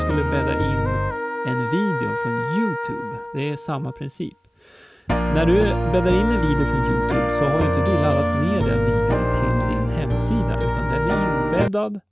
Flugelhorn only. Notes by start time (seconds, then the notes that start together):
Already playing: D#5
0.10 A#4
0.86 C5
1.11 A#4
5.61 A#4
7.12 D5
7.62 D5
8.62 A#4
9.12 C5
10.12 A#4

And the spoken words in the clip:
skulle bädda in en video från Youtube. Det är samma princip. När du bäddar in en video från Youtube så har ju inte du laddat ner den videon till din hemsida, utan den är inbäddad